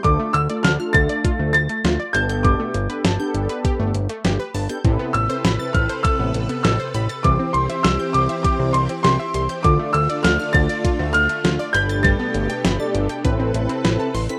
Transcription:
<<
  \new Staff \with { instrumentName = "Grand piano" } { \time 4/4 \key d \dorian \tempo 4 = 100 d'''8 e'''8 f'''8 a'''4 a'''4 g'''8 | d'''2. r4 | r8 e'''4 f'''8 e'''4 e'''4 | d'''8 c'''8 e'''8 d'''8 d'''8 c'''8 c'''8. r16 |
d'''8 e'''8 f'''8 a'''4 f'''4 g'''8 | a'''2. r4 | }
  \new Staff \with { instrumentName = "Synth pluck" } { \time 4/4 \key d \dorian d16 a16 r16 d''16 a''16 f'''16 r16 d''16 f'16 a16 r16 a16 f'16 d''16 a''16 g'''16 | b,16 a16 r16 b'16 a''16 g'''16 r16 b'16 g'16 a16 r16 a16 g'16 b'16 a''16 g'''16 | c16 b16 r16 c''16 b''16 a'''16 r16 c''16 a'16 b16 r16 b16 a'16 c''16 b''16 a'''16 | e16 c'16 r16 e''16 c'''16 g'''16 r16 e''16 g'16 c'16 r16 c'16 g'16 e''16 c'''16 g'''16 |
d16 a16 r16 d''16 a''16 f'''16 r16 d''16 f'16 a16 r16 a16 f'16 d''16 b''16 a'''16 | g16 b16 r16 g''16 b''16 a'''16 r16 g''16 b'16 c'16 r16 c'16 b'16 a''16 c'''16 b'''16 | }
  \new Staff \with { instrumentName = "Analog polysynth" } { \time 4/4 \key d \dorian <a d' f' a'>8 r16 <a d' f' a'>16 r16 <a d' f' a'>4~ <a d' f' a'>16 r4 <b d' g' a'>8~ | <b d' g' a'>8 r16 <b d' g' a'>16 r16 <b d' g' a'>4~ <b d' g' a'>16 r4 r16 <b d' g' a'>16 | <c' e' a' b'>8 r16 <c' e' a' b'>16 r16 <c' e' a' b'>4~ <c' e' a' b'>16 r4. | <c' e' g' c''>8 r16 <c' e' g' c''>16 r16 <c' e' g' c''>4~ <c' e' g' c''>16 r4 r16 <c' e' g' c''>16 |
<d' f' a' d''>8 r16 <d' f' a' d''>16 r16 <d' f' a' d''>4~ <d' f' a' d''>16 r4 <d' g' a' b'>8~ | <d' g' a' b'>8 r16 <d' g' a' b'>16 r16 <d' g' a' d''>8. <c' e' a' b'>4. r16 <c' e' a' b'>16 | }
  \new Staff \with { instrumentName = "String machine" } { \time 4/4 \key d \dorian r1 | r1 | <c a' b'>1 | <e c' g'>1 |
<d a f'>2.~ <d a f'>8 <b, a g'>8~ | <b, a g'>2 <c a' b'>2 | }
  \new Staff \with { instrumentName = "Analog synth bass" } { \clef bass \time 4/4 \key d \dorian d,16 r16 d,16 r16 d,16 r16 d,16 r8 d,16 d,16 r16 d,16 r16 g,,8~ | g,,16 r16 g,,16 r16 g,,16 r16 g,,16 r8 g,,16 g,,16 r16 g,,16 r16 g,,16 r16 | a,,16 r16 a,,16 r16 a,,16 r16 a,,16 r8 a,,16 a,,16 r16 a,,16 r16 a,,16 r16 | c,16 r16 c,16 r16 c,16 r16 c,16 r8 c,16 c,16 r16 c,16 r16 c,16 r16 |
d,16 r16 d,16 r16 d,16 r16 d,16 r8 d,16 d,16 r16 d,16 r16 g,,8~ | g,,16 r16 g,,16 r16 g,,16 r16 g,,16 r16 a,,16 a,,16 a,,16 r16 a,,16 r16 a,,16 r16 | }
  \new DrumStaff \with { instrumentName = "Drums" } \drummode { \time 4/4 <hh bd>8 hh16 hh16 <hh sn>8 <hh bd>16 hh16 <hh bd>8 hh16 hh16 <hh sn>8 hh16 hh16 | <hh bd>8 hh16 hh16 <hh sn>8 hh16 hh16 <hh bd>8 hh16 hh16 <hh sn>8 hho16 hh16 | <hh bd>8 hh16 hh16 <hh sn>8 <hh bd>16 hh16 <hh bd>8 hh16 hh16 <hh sn>8 hh16 hh16 | <hh bd>8 hh16 hh16 <hh sn>8 hh16 hh16 <hh bd>8 hh16 hh16 <hh sn>8 hh16 hh16 |
<hh bd>8 hh16 hh16 <hh sn>8 <hh bd>16 hh16 <hh bd>8 hh16 hh16 <hh sn>8 hh16 hh16 | <hh bd>8 hh16 hh16 <hh sn>8 hh16 hh16 <hh bd>8 hh16 hh16 <hh sn>8 hho16 hh16 | }
>>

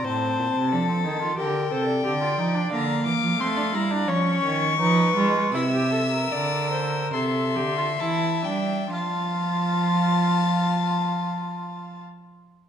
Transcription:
<<
  \new Staff \with { instrumentName = "Violin" } { \time 4/4 \key g \minor \tempo 4 = 80 a''2 g''2 | \key f \major bes''8 d'''8 c'''8 bes''8 des'''2 | e'''2 c'''4 a''8 g''8 | a''1 | }
  \new Staff \with { instrumentName = "Violin" } { \time 4/4 \key g \minor c''4 a'4 bes'8 c''16 d''4~ d''16 | \key f \major f''2 des''4 ces''4 | e''4 d''8 c''8 e''2 | f''1 | }
  \new Staff \with { instrumentName = "Viola" } { \time 4/4 \key g \minor c'4 d'16 c'16 ees'16 f'16 g'8 a'8 g'16 f'16 ees'16 d'16 | \key f \major bes4 c'16 d'16 e'16 d'16 des'4 ees'8 f'8 | e'16 g'16 a'16 bes'4~ bes'16 a'8 g'16 f'16 e'8 d'8 | f'1 | }
  \new Staff \with { instrumentName = "Cello" } { \clef bass \time 4/4 \key g \minor a,8 bes,16 c16 f8 ees8 d8 c8 d8 f8 | \key f \major d8 e16 f16 a8 g8 f8 ees8 f8 aes8 | c4 d4 c8 d8 e8 g8 | f1 | }
>>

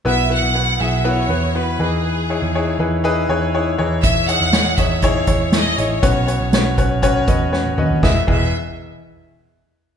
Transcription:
<<
  \new Staff \with { instrumentName = "Violin section" } { \time 4/4 \key e \major \tempo 4 = 120 e''8 fis''4 e''8 cis''4 b'8 gis'8~ | gis'4. r2 r8 | e''8 fis''4 e''8 cis''4 dis''8 cis''8~ | cis''4. r2 r8 |
e''8 e''8 r2. | }
  \new Staff \with { instrumentName = "Upright piano" } { \time 4/4 \key e \major <b e' fis' b'>8 <b e' fis' b'>8 <b e' fis' b'>8 <b e' fis' gis'>8 <b e' fis' b'>8 <b e' fis' b'>8 <b e' fis' b'>8 <dis' e' gis' b'>8~ | <dis' e' gis' b'>8 <dis' e' gis' cis''>8 <dis' e' gis' cis''>8 <dis' e' gis' b'>8 <dis' e' gis' b'>8 <dis' e' gis' cis''>8 <dis' e' gis' cis''>8 <dis' e' gis' cis''>8~ | <dis' e' gis' cis''>8 <dis' e' gis' cis''>8 <dis' e' gis' cis''>8 <dis' e' gis' cis''>8 <dis' e' gis' cis''>8 <dis' e' gis' cis''>8 <dis' e' gis' cis''>8 <dis' e' gis' dis''>8 | <cis' fis' b' cis''>8 <cis' fis' b' cis''>8 <cis' fis' b' cis''>8 <cis' fis' b' cis''>8 <cis' fis' b' cis''>8 <cis' fis' b' dis''>8 <cis' fis' b' cis''>8 <cis' fis' b' dis''>8 |
<e' gis' b' dis''>8 <e' gis' b' dis''>8 r2. | }
  \new Staff \with { instrumentName = "Upright piano" } { \clef bass \time 4/4 \key e \major b,4. r2 e8~ | e4 r2 r8 e8~ | e4 r2. | b,4. r2 r8 |
e,8 e,8 r2. | }
  \new Staff \with { instrumentName = "Picked electric bass" } { \clef bass \time 4/4 \key e \major b,,8. b,,8. b,,4 e,4 e,8~ | e,8. e,8. e,4 e,4 e,8~ | e,8. e,8. e,4 e,4 a,,8 | b,,8. b,,8. b,,4 e,4 dis,8 |
e,,16 r16 e,,8 r2. | }
  \new DrumStaff \with { instrumentName = "Drums" } \drummode { \time 4/4 r4 r4 r4 r4 | r4 r4 r4 r4 | <hh bd>8 hh8 <hh sn>8 <hh bd>8 <hh bd>8 <hh bd>8 <hh sn>8 hh8 | <hh bd>8 hh8 <hh sn>8 <hh bd>8 <hh bd>8 <hh bd>8 sn16 tommh16 toml16 tomfh16 |
<bd sn>8 <cymc bd>8 r4 r4 r4 | }
>>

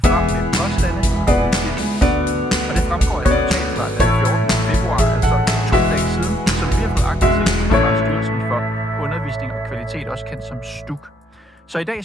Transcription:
<<
  \new Staff \with { instrumentName = "Flute section" } { \time 4/4 \key a \major \tempo 4 = 121 << { <e' gis'' b''>1 | <d' b' fis''>1 | <cis'' e''>2.~ <cis'' e''>8 <e' fis'' gis''>8~ | <e' fis'' gis''>2.~ <e' fis'' gis''>8 <a' cis'' e''>8~ |
<a' cis'' e''>1~ | <a' cis'' e''>1 | } \\ { e''1 | a'1~ | a'2.~ a'8 b'8~ | b'2.~ b'8 r8 |
r1 | r1 | } >> }
  \new Staff \with { instrumentName = "Grand piano" } { \time 4/4 \key a \major << { r1 | r1 | r2 <gis' e''>8 <a' fis''>8 <gis' e''>4 | r1 |
r1 | r1 | } \\ { <e b gis' e''>4. r4 <b gis' d''>4 r8 | <d b fis' d''>4. r4 <b fis' cis'' d''>4 r8 | <a, a e' cis''>4. r2 <e gis fis' e''>8~ | <e gis fis' e''>4 r4. <gis fis' e''>4 <a,, a e' cis''>8~ |
<a,, a e' cis''>1~ | <a,, a e' cis''>1 | } >> }
  \new Staff \with { instrumentName = "Upright bass" } { \clef bass \time 4/4 \key a \major e,,4 e,,8 e,,8 e,,8 e,,8 e,,8 cis,8 | d,4 d,8 d,8 d,8 d,8 d,8 gis,,8 | a,,4 a,,8 a,,8 a,,8 a,,8 a,,8 e,,8~ | e,,4 e,,8 e,,8 e,,8 e,,8 e,,8 a,,8~ |
a,,1~ | a,,1 | }
  \new DrumStaff \with { instrumentName = "Drums" } \drummode { \time 4/4 <hh bd>8 hh8 <hc hh sn>8 <hh bd>8 <hh bd>8 <hh bd>8 <hc hh sn>8 <hho sn>8 | <hh bd>8 hh8 <hc hh sn>8 <hh bd>8 <hh bd>8 <hh bd>8 <hc hh sn>8 hho8 | <hh bd>8 hh8 <hc hh sn>8 <hh bd>8 <hh bd>8 <hh bd>8 <hc hh sn>8 <hho bd sn>8 | hh8 hh8 <hc hh sn>8 <hh bd>8 <hh bd>8 <hh bd>8 <hc hh sn>8 <cymc bd>8 |
r4 r4 r4 r4 | r4 r4 r4 r4 | }
>>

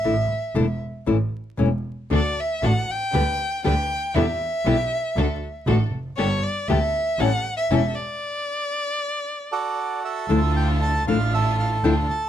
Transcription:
<<
  \new Staff \with { instrumentName = "Bandoneon" } { \time 4/4 \key d \major \tempo 4 = 117 << { r1 | r1 | r1 | r1 |
r2 r8 d''4 e''8~ | \key d \minor e''8 g''8 a''8 f''8 e''8 f''8 g''8 a''8 | } \\ { r1 | r1 | r1 | r1 |
r2 r8 <fis' a'>4 a'8~ | a'4. r8 a'2 | } >> }
  \new Staff \with { instrumentName = "Violin" } { \time 4/4 \key d \major e''4. r2 r8 | d''8 e''8 fis''8 g''4. g''4 | e''2. r4 | cis''8 d''8 e''4 fis''8. e''8. d''8~ |
d''2.~ d''8 r8 | \key d \minor r1 | }
  \new Staff \with { instrumentName = "String section" } { \time 4/4 \key d \major r1 | <d' fis' a'>8 r8 <d' fis' a'>8 r8 <d' g' b'>8 r8 <d' g' b'>8 r8 | <d' e' g'>8 r8 <d' e' g'>8 r8 <d' fis' a'>8 r8 <d' fis' a'>8 r8 | <b g' a'>8 r8 <b g' a'>8 r8 <cis' g' a'>8 r8 <cis' g' a'>8 r8 |
r1 | \key d \minor <d' e' f'>4. <d' e' f'>4. <d' e' f'>8 r8 | }
  \new Staff \with { instrumentName = "Nylon-string guitar" } { \time 4/4 \key d \major <d a d' e'>8 r8 <d a d' e'>8 r8 <e a cis' e'>8 r8 <e a cis' e'>8 r8 | <d a d' fis'>8 r8 <d a d' fis'>8 r8 <d g b g'>8 r8 <d g b g'>8 r8 | <b, d g b e'>8 r8 <b, d g b e'>8 r8 <d a d' fis'>8 r8 <d a d' fis'>8 r8 | <d g b g'>8 r8 <d g b g'>8 r8 <e g cis' e'>8 r8 <e g cis' e'>8 r8 |
r1 | \key d \minor <d f a d' e'>8 r4 <d f a d' e'>8 r4 <d f a d' e'>8 r8 | }
  \new Staff \with { instrumentName = "Double bass" } { \clef bass \time 4/4 \key d \major a,,8 r8 e,,8 r8 a,,8 r8 e,,8 r8 | d,8 r8 a,,8 r8 d,8 r8 d,8 r8 | e,8 r8 b,,8 r8 d,8 r8 a,,8 f,,8 | g,,8 r8 d,8 r8 a,,8 r8 e,,8 r8 |
r1 | \key d \minor d,4. a,,4. d,8 r8 | }
>>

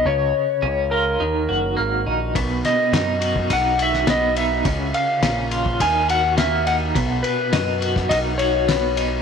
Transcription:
<<
  \new Staff \with { instrumentName = "Electric slide guitar" } { \time 4/4 \key b \lydian \tempo 4 = 104 cis''4. ais'2 r8 | r8 dis''4. fis''8 e''8 dis''8 e''8 | r8 eis''4. gis''8 fis''8 e''8 fis''8 | r8 b'4. dis''8 cis''4. | }
  \new Staff \with { instrumentName = "Clean electric guitar" } { \time 4/4 \key b \lydian cis4 cis'8 eis'8 dis8 fis'8 ais8 dis'8 | b,4 dis'8 fis'8 dis'8 fis'8 b8 dis'8 | cis4 cis'8 eis'8 dis8 fis'8 ais8 dis'8 | b,4 dis'8 fis'8 dis'8 fis'8 b8 dis'8 | }
  \new Staff \with { instrumentName = "Picked electric bass" } { \clef bass \time 4/4 \key b \lydian cis,8 r8 cis,4 dis,8 fis,,8 gis,,8 ais,,8 | b,,8 r8 fis,4 b,,2 | cis,8 r8 ais,,4 dis,2 | b,,8 r8 fis,4 b,,2 | }
  \new DrumStaff \with { instrumentName = "Drums" } \drummode { \time 4/4 r4 r4 r4 r4 | <bd cymr>8 <cymr sn>8 <cymr sn>8 cymr16 bd16 <bd cymr>8 cymr16 sn16 <cymr sn>8 cymr8 | <bd cymr>8 cymr8 <cymr sn>8 cymr16 bd16 <bd cymr>8 cymr8 <cymr sn>8 cymr8 | <bd cymr>8 cymr8 <cymr sn>8 cymr16 <bd sn>16 <bd cymr>8 cymr8 <cymr sn>8 cymr8 | }
>>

